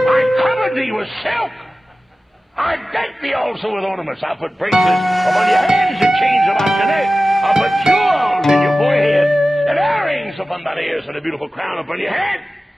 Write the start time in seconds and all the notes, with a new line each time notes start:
Already playing: B2 C5
4.72 F#3 F#5
4.78 F#5
5.69 F#5
6.01 F#5
6.13 G5
6.59 G3
6.65 G5
7.56 G5
7.86 F#5
8.44 D3 D5
8.49 D5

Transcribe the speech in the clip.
I covered thee with silk. I decked thee also with ornaments. I put bracelets upon your hands and chains about your neck. I put jewels in your forehead and earrings upon thy ears and a beautiful crown upon your head.